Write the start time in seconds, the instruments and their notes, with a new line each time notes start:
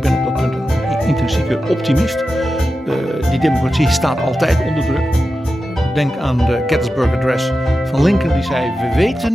Already playing: nylon-string guitar C3, quena C5 E5
0.03 nylon-string guitar E4, charango E4 G4 C5 E5 G5, bombo low, shaker
0.35 nylon-string guitar G3, charango E4 C5 E5 G5, bombo rim, bombo low, shaker
0.53 charango E4 C5 G5
0.68 nylon-string guitar A2, charango E4 A4 C5 E5 A5, quena C5 E5, bombo low, shaker
0.84 quena D5 G5
1.00 nylon-string guitar E3, charango E4 A4 E5 A5, quena E5 A5, bombo low, shaker
1.16 charango E4 A4 A5, bombo low
1.31 nylon-string guitar C4, charango E4 A4 C5 E5 A5, quena A4 C5, bombo low, shaker
1.46 quena A4 D5
1.63 nylon-string guitar E3, charango E4 A4 E5 A5, quena C5 E5 F5, bombo rim
1.81 charango E4 A4 A5
1.95 nylon-string guitar E2, charango E4 A4 C5 E5 A5, bombo low, shaker
2.27 nylon-string guitar E3, charango E4 A4 E5 A5, bombo low, shaker
2.42 charango E4 A4 A5, bombo low
2.59 nylon-string guitar C4, charango E4 A4 C5 E5 A5, bombo low, shaker
2.90 nylon-string guitar E3, charango E4 A4 E5 A5, bombo rim
3.07 charango E4 A4 A5
3.22 nylon-string guitar F2, charango A4 C5 F5, quena C5 F5, bombo low, shaker
3.39 quena E5 G5
3.54 nylon-string guitar C3, charango A4 C5 F5, bombo low, shaker
3.70 charango C5 F5, quena F5 C6, bombo low
3.76 quena A5
3.85 nylon-string guitar A3, charango A4 C5 F5, bombo low, shaker
4.04 quena D5 F5
4.17 nylon-string guitar C3, charango A4 C5 F5, bombo rim
4.33 charango C5 F5, quena E5 G5
4.49 nylon-string guitar A2, charango E4 A4 C5 E5 A5, quena D#5 A5, bombo low, shaker
4.63 quena E5
4.81 nylon-string guitar E3, charango E4 A4 E5 A5, bombo low, shaker
4.96 charango E4 A4 A5, bombo low
5.12 nylon-string guitar C4, charango E4 A4 C5 E5 A5, bombo low, shaker
5.44 nylon-string guitar E3, charango E4 A4 E5 A5, bombo low, shaker
5.62 charango E4 A4 A5
5.76 nylon-string guitar G2, charango G4 B4 D5 G5 B5, bombo low
6.07 nylon-string guitar G3, charango B4 D5 G5 B5
6.23 charango B4 D5 B5, bombo low
6.38 nylon-string guitar B3, charango G4 B4 D5 G5 B5, quena D5 G5, bombo low
6.55 quena B4 F5
6.60 quena E5
6.71 nylon-string guitar G3, charango B4 D5 G5 B5, bombo rim, bombo low
6.86 quena A4 D5, charango B4 D5 B5
7.02 nylon-string guitar C3, charango E4 G4 C5 E5 C6, quena C5 E5, bombo low
7.34 nylon-string guitar C4, charango E4 C5 E5 C6
7.50 charango E4 E5 C6, bombo low
7.65 charango E4 G4 C5 E5 C6, nylon-string guitar E4, bombo low
7.96 nylon-string guitar C4, charango E4 C5 E5 C6, quena G4 C5, bombo rim, bombo low
8.12 charango E4 E5 C6, quena C5 E5, bombo low
8.28 nylon-string guitar F2, charango A4 C5 F5, quena C5 F5, bombo low
8.45 quena F5 C6
8.50 quena A5
8.60 nylon-string guitar F3, charango A4 C5 F5
8.76 charango C5 F5, quena E5 G5
8.92 nylon-string guitar A3, charango A4 C5 F5, bombo low
9.02 quena E5 G5
9.08 quena D5 F5
9.23 nylon-string guitar F3, charango A4 C5 F5, bombo rim, bombo low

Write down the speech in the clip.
ben op dat punt een intrinsieke optimist. Uh, die democratie staat altijd onder druk. Uh, denk aan de Gettysburg Address van Lincoln. Die zei, we weten